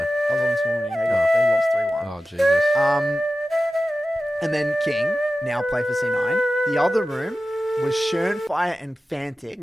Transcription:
Already playing: D5
0.90 G5
0.95 E5
2.39 C#5
2.56 D5
3.50 E5
3.73 E5
3.89 D5
4.04 E5
4.20 D5
5.54 D5
5.59 B4
7.09 A4

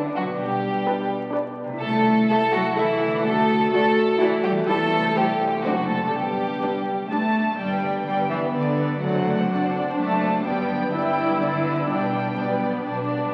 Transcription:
Already playing: G2 D3 B3 D4 B4 D5
0.16 F#3 F#4
0.22 B2
0.26 B3
0.31 D4
0.35 B1 G4 D5
0.40 G3
0.87 D4 B4 D5
1.34 D4 B4 D5
1.64 C3
1.69 A3
1.73 E4
1.77 C2 A4
1.82 A3 E4 A4
2.29 A3 A4 E5
2.52 F#3 F#4
2.75 E3 A3 E4 A4 E5
3.06 D3
3.11 D4
3.15 F#4
3.20 A4
3.24 D2 A3 F#4 A4
3.72 A3 F#4 A4 D5
4.19 E3 A3 E4 F#4 D5
4.43 G3 G4
4.50 E3
4.55 B3
4.59 E4
4.64 G4 A4
4.68 E2 G3 A3 E4 B4
4.98 C3
5.02 C4
5.07 E4
5.11 A4
5.15 C2 G3 A3 E4 G4 C5
5.46 F#2
5.51 C4
5.55 D4
5.60 A4
5.64 F#1 F#3 A3 C4 D4 F#4 C5
5.88 A3 A4
5.95 G2
6.00 B3
6.04 D4 A4
6.08 G4
6.13 G1 G3 B3 G4
6.62 G3 D4 B4
7.10 G3 A3 D4 B4 A5
7.51 A3
7.58 G1 G2 G3 B3 D4 D5 G5
7.71 B4
7.83 D3 D5
7.96 B4
8.06 G1 G3 B3 D5 G5
8.20 B4
8.30 E3 G4 D5 E5
8.44 B4
8.54 G1 D3 D5
8.68 B4
8.79 B3 D5
8.92 B4
9.02 F#1 F#2 F#3 A3 C4 D5 F#5
9.16 C5
9.26 F#3 D5
9.39 C5
9.50 F#1 C4 D4 D5
9.64 C5
9.74 A4 D5
9.88 C5
9.98 F#1 F#3 A3 D5 A5
10.13 C5
10.23 C4 D5
10.36 C5
10.46 G1 G2 G3 B3 D4 D5 G5
10.59 B4
10.70 D3 D5
10.83 B4
10.93 G1 G3 B3 E4 D5 G5
11.06 B4
11.18 G4 D5
11.30 B4
11.41 G1 D3 D5
11.55 B4
11.66 B3 D5
11.79 B4
11.89 B1 B2 G3 D4 D5 G5
12.03 B4
12.14 G3 D5
12.27 B4
12.37 B1 B3 D5
12.50 B4
12.62 G4 D5
12.73 B4
12.85 B1 G3 D4 D5
12.97 B4
13.09 B3 D5
13.20 B4

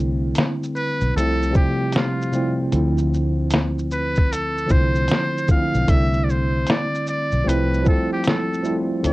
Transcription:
Already playing: C2 D3 G3 A3 C4 E4
0.35 snare, closed hi-hat, shaker
0.63 shaker
0.76 B4, shaker
1.01 B1, shaker
1.16 C2 C3 F3 G3 A3 C4 A4, closed hi-hat, shaker
1.20 E4
1.42 shaker
1.50 C3 F3 G3 A3 C4
1.54 G4, kick, shaker
1.92 F4, snare, closed hi-hat, shaker
2.22 shaker
2.32 C3 F3 G3 A3 C4 E4, shaker
2.72 D2 D3 F3 A3 C4, closed hi-hat, shaker
2.76 E4
2.98 shaker
3.14 shaker
3.51 snare, closed hi-hat, shaker
3.79 shaker
3.91 B4, shaker
4.15 kick, shaker
4.32 A4, closed hi-hat, shaker
4.58 shaker
4.66 D3 F3 A3 C4, shaker
4.71 C2 E4 C5, kick
4.95 shaker
5.08 snare, closed hi-hat, shaker
5.38 shaker
5.48 D3 F3 A3 C4 F5, kick, shaker
5.52 E4
5.74 B1, shaker
5.87 C2 D3 G3 A3 C4 E5, kick, closed hi-hat, shaker
5.91 E4
6.13 shaker
6.24 D5
6.30 C5, shaker
6.67 D5, snare, closed hi-hat, shaker
6.95 shaker
7.07 D5, shaker
7.32 B1, shaker
7.44 C2 F3 G3 A3 C4
7.48 E4 B4, closed hi-hat, shaker
7.74 shaker
7.83 F3 G3 A3 C4 E4, shaker
7.87 A4, kick
8.13 G4
8.24 A4, snare, closed hi-hat, shaker
8.54 shaker
8.63 F3 G3 A3 C4 E4, shaker
9.03 D2 D3 F3 A3 C4 D5, closed hi-hat, shaker
9.07 E4

